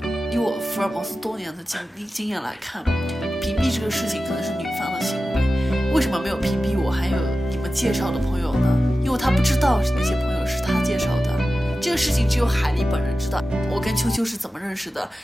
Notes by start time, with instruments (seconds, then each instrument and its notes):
Already playing: upright bass D2, reed electric piano A3 D4 F#4 D5
0.02 steel-string acoustic guitar D3 A3 D4 F#4, electric slide guitar D5
0.74 steel-string acoustic guitar D3 A3 D4 F#4
1.08 steel-string acoustic guitar A3 D4 F#4
2.86 steel-string acoustic guitar E2 B2 E3 G3 D4 E4, upright bass E2, reed electric piano B3 E4 G4 D5, electric slide guitar B4
3.22 steel-string acoustic guitar E3 G3 D4 E4, electric slide guitar D5
3.43 upright bass D2
3.57 steel-string acoustic guitar E2 B2 E3 G3 D4 E4, upright bass E2, electric slide guitar E5
3.93 steel-string acoustic guitar E3 G3 D4 E4, electric slide guitar E5
4.27 steel-string acoustic guitar E3 G3 D4 E4, reed electric piano B3 E4 G4 D5
4.65 electric slide guitar F#5
4.99 steel-string acoustic guitar E2 B2 E3 G3 D4 E4, electric slide guitar E5
5.34 upright bass C2, steel-string acoustic guitar G3 C4 E4, reed electric piano C4 E4 G4 E5, electric slide guitar C5
5.69 steel-string acoustic guitar C3 E3 G3 C4 E4, electric slide guitar C5
6.05 steel-string acoustic guitar G3 C4 E4
6.26 upright bass D2
6.40 upright bass C2, steel-string acoustic guitar C3 E3 G3 C4 E4
6.76 steel-string acoustic guitar G3 C4 E4
7.11 steel-string acoustic guitar E3 G3 C4 E4, reed electric piano C4 E4 G4 E5
7.83 steel-string acoustic guitar C3 E3 G3 C4 E4
8.18 upright bass F#1, steel-string acoustic guitar G3 C4 E4
8.53 upright bass B1, steel-string acoustic guitar B2 F#3 B3 D4 F#4, reed electric piano B3 D4 F#4 C5
8.61 reed electric piano D5
8.89 steel-string acoustic guitar B3 D4 F#4
9.10 upright bass A1
9.25 upright bass B1, steel-string acoustic guitar B2 F#3 B3 D4 F#4, electric slide guitar D5
9.60 steel-string acoustic guitar B3 D4 F#4
9.95 steel-string acoustic guitar F#3 B3 D4 F#4, reed electric piano B3 D4 F#4 D5, electric slide guitar E5
10.66 steel-string acoustic guitar B2 F#3 B3 D4 F#4, electric slide guitar D5
11.00 upright bass B1, reed electric piano B3 E4 G4 D5, steel-string acoustic guitar D4 E4
11.05 steel-string acoustic guitar G3
11.37 steel-string acoustic guitar B2 E3 G3 D4 E4, electric slide guitar B4
11.73 steel-string acoustic guitar G3 D4 E4
11.94 upright bass C2
12.08 upright bass B1, steel-string acoustic guitar B2 E3 G3 D4 E4
12.43 steel-string acoustic guitar G3 D4 E4
12.78 steel-string acoustic guitar E3 G3 D4 E4, reed electric piano B3 E4 G4 D5
13.50 steel-string acoustic guitar B2 E3 G3 D4 E4
13.71 reed electric piano A5
13.85 upright bass B1, steel-string acoustic guitar G3 D4 E4, reed electric piano B5
14.07 reed electric piano G5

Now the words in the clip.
以我福尔摩斯多年的经经验来看，屏蔽这个事情可能是女方的行为。为什么没有屏蔽我还有你们介绍的朋友呢？因为他不知道是哪些朋友是他介绍的。这个事情只有海丽本人知道。我跟秋秋是怎么认识的？